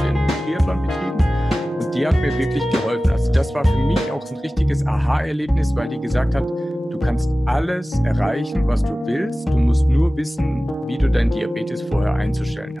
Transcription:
Already playing: upright bass C#2, tine electric piano D#3, tonewheel organ C#4 D#4 F4 C5, clean electric guitar F4
0.15 clean electric guitar G#4
0.28 snare, closed hi-hat
0.59 upright bass C2, tine electric piano C#4, kick, closed hi-hat, shaker
0.88 tine electric piano D#3, horn section F3 D#4 G#4, closed hi-hat
1.19 upright bass A#1, tine electric piano F3, clean electric guitar G#4, kick, closed hi-hat, shaker
1.50 tine electric piano F3, snare, closed hi-hat
1.81 shaker
2.11 upright bass B1, tonewheel organ A#3 B3, clean electric guitar F#4, kick, closed hi-hat
2.29 snare
2.42 shaker
2.59 clean electric guitar A#4
2.73 snare, closed hi-hat
3.05 upright bass A#1, kick, closed hi-hat, shaker
3.34 kick, closed hi-hat
3.64 upright bass G#1, clean electric guitar A#4, kick, closed hi-hat, shaker
3.96 snare, closed hi-hat
4.26 shaker
4.57 upright bass C#2, tine electric piano D#3
5.49 upright bass C2, tine electric piano C#4
5.78 tine electric piano D#3
6.10 upright bass A#1, tine electric piano F3
6.40 tine electric piano F3
7.01 upright bass B1, tine electric piano D#3
7.92 upright bass A#1, tine electric piano C#4
8.24 tine electric piano D#3
8.52 upright bass G#1, tine electric piano A#3
8.84 tine electric piano A#3
9.47 upright bass C#2, tine electric piano D#3
10.38 upright bass C2, tine electric piano C#4
10.68 tine electric piano D#3
10.99 upright bass A#1, tine electric piano F3
11.30 tine electric piano F3
11.91 upright bass B1, tine electric piano D#3

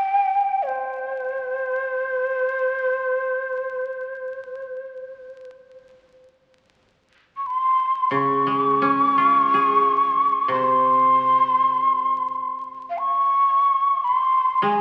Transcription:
Already playing: shakuhachi G5
0.63 shakuhachi C#5
0.67 shakuhachi C5
7.37 shakuhachi C#6
7.46 shakuhachi C6
8.11 koto C#3, shakuhachi C#6
8.47 koto G#3
8.82 koto C#4
9.18 koto F4
9.54 koto G#4
10.48 koto C3, shakuhachi C6
12.90 shakuhachi F5
12.98 shakuhachi C#6
14.04 shakuhachi C6
14.62 koto G#3, shakuhachi G#5

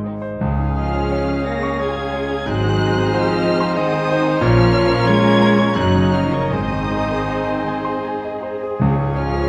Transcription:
Already playing: double bass section G#1, cello section G#2, grand piano G#2 G#3
0.04 violin section G#3 C4 D#4, grand piano D#4
0.22 grand piano C5
0.40 grand piano C#2, double bass section C#2, timpani C#3, violin section G#3 F5, clarinet C#4, viola section C#4 G#4, cor anglais G#4, flute G#5
0.57 grand piano G#2, violin section C#4
0.76 cello section F3, grand piano G#3, violin section F4 F6, french horn section F4
0.92 grand piano C#4, violin section G#4
1.11 violin section F4, grand piano C#5
1.28 violin section C#4, grand piano G#4
1.45 violin section G#3 A#6, cello section A#3, french horn section A#4, grand piano C#5
1.62 violin section C#4, grand piano C#6
1.78 cello section G#3, clarinet C#4, violin section F4 G#6, french horn section G#4, cor anglais G#4, grand piano C#5, flute G#5
1.96 violin section G#4, grand piano G#4
2.13 violin section F4, grand piano C#5
2.29 grand piano C#4, violin section C#4
2.45 double bass section G#1, grand piano G#2, cello section F#3, viola section C4, violin section C4 D#5 F#6, clarinet D#4, french horn section F#4, cor anglais C5, flute G#5
2.64 grand piano D#3, violin section D#4
2.79 grand piano G#3, violin section F#4
2.97 grand piano D#4, violin section G#4
3.11 cello section F3, french horn section F4, violin section F#4 F6, grand piano C5
3.28 violin section D#4, grand piano G#4
3.44 violin section C4, grand piano D#5
3.60 violin section D#4, grand piano C6
3.76 cello section D#3, clarinet D#4, french horn section D#4, violin section F#4 D#6, cor anglais C5, grand piano D#5, flute G#5
3.91 violin section G#4, grand piano G#4
4.08 violin section F#4, grand piano C5
4.25 violin section D#4, grand piano D#4
4.40 double bass section A#1, grand piano A#2, cello section F3, violin section A#3 F6, viola section C#4 F4, clarinet F4, french horn section F4, cor anglais C#5, flute A#5
4.57 grand piano F3, violin section C#4
4.72 grand piano C#4, violin section F4
4.88 violin section A#4, grand piano A#4
5.05 cello section G#3, violin section F4 C#5 G#6, french horn section G#4, grand piano C#5
5.21 violin section C#4, grand piano A#4
5.38 violin section A#3, grand piano A#5
5.57 violin section C#4, grand piano C#6
5.75 double bass section F#1, grand piano F#2, cello section F#3, violin section C#4 D#5 F#6, clarinet D#4, french horn section F#4, cor anglais C#5, flute A#5
5.79 viola section D#4
5.93 grand piano C#3, violin section D#4
6.12 cello section F3, grand piano D#4, french horn section F4, violin section F#4 F6
6.29 cello section C#3, french horn section C#4, violin section A#4 C#6
6.33 grand piano A#4
6.49 double bass section G#1, timpani G#2, grand piano G#2, cello section D#3, violin section G#3 D#6, clarinet D#4, french horn section D#4, cor anglais C5, flute G#5
6.53 viola section C4 G#4
6.71 grand piano D#3, violin section C4
6.88 violin section D#4, grand piano D#4
7.08 violin section G#4, grand piano G#4
7.28 violin section D#4, grand piano C5
7.46 violin section C4, grand piano D#5
7.66 violin section G#3, grand piano G#5
7.84 violin section C4, grand piano C6
8.03 violin section D#4, grand piano G#5
8.23 violin section G#4, grand piano D#5
8.40 violin section D#4, grand piano C5
8.60 violin section C4, grand piano G#4
8.78 double bass section C#2, grand piano C#2, timpani C#3, violin section G#3 C#5, clarinet C#4, viola section C#4, cor anglais C#5, flute G#5
8.96 grand piano G#2, violin section C#4
9.15 cello section F3, grand piano C#4, violin section F4 F6, french horn section F4
9.33 grand piano G#4, violin section G#4

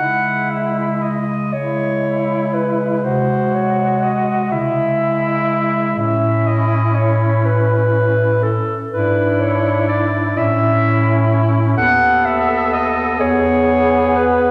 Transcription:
Already playing: bass clarinet C#3, tenor saxophone G#3
0.00 alto saxophone E4, clarinet F#5
0.51 clarinet E5
1.02 clarinet D#5
1.53 tenor saxophone G#3, alto saxophone E4, clarinet C#5
2.54 clarinet B4
3.03 bass clarinet C3, tenor saxophone G#3, alto saxophone F#4, clarinet C5
3.55 clarinet C#5
4.04 clarinet D#5
4.51 bass clarinet C#3, tenor saxophone G#3, alto saxophone E4, clarinet E5
5.96 bass clarinet A2, tenor saxophone C#4, alto saxophone E4, clarinet E5
6.47 clarinet D#5
6.95 clarinet C#5
7.46 clarinet B4
8.43 clarinet A4
8.90 bass clarinet G#2, tenor saxophone D4, alto saxophone E4, clarinet B4
9.40 clarinet C#5
9.89 clarinet D5
10.35 bass clarinet A2, tenor saxophone C#4, alto saxophone E4, clarinet E5
11.77 bass clarinet D#2, tenor saxophone B3, alto saxophone A4, clarinet F#5
12.26 clarinet E5
12.73 clarinet D#5
13.19 bass clarinet E2, tenor saxophone B3, alto saxophone G#4, clarinet C#5
14.16 clarinet B4

